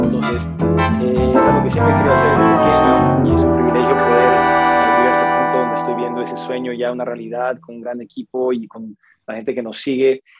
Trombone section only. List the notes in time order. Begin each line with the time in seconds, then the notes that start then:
1.35 A#2 E3 A3
1.75 E3 G3 A#3
2.05 E3 A3 C4
2.35 A3 C4 E4
2.54 F#3 A3 D#4
3.29 E3 B3 D4 G4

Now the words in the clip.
Entonces, eh, es algo que siempre he querido hacer desde pequeño y es un privilegio poder haber llegado a este punto donde estoy viendo ese sueño ya una realidad con un gran equipo y con la gente que nos sigue,